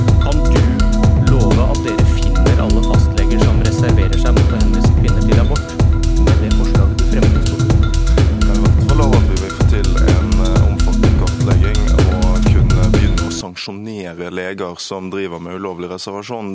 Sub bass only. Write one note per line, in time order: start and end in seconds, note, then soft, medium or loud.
0.08 0.46 E1 loud
0.45 0.54 B1 medium
0.80 1.13 E1 loud
1.27 1.61 E1 loud
1.64 1.73 E1 loud
1.99 2.37 E1 loud
2.35 2.45 B1 medium
2.70 3.04 E1 loud
3.18 3.51 E1 loud
3.54 3.64 E1 medium
3.89 4.27 E1 loud
4.26 4.35 B1 medium
4.60 5.10 E1 loud
5.08 5.46 D1 loud
5.45 5.54 E1 loud
5.80 6.18 E1 loud
6.16 6.25 B1 medium
6.51 6.84 E1 loud
6.99 7.32 E1 loud
7.35 7.45 E1 medium
7.70 8.08 E1 loud
8.07 8.16 B1 medium
8.41 8.75 E1 loud
8.89 9.23 E1 loud
9.26 9.35 E1 medium
9.61 9.99 E1 loud
9.97 10.06 B1 medium
10.32 10.65 E1 loud
10.79 11.13 E1 loud
11.16 11.25 E1 medium
11.51 11.89 E1 loud
11.88 11.97 B1 medium
12.22 12.72 E1 loud
12.70 13.08 D1 medium
13.07 13.16 E1 loud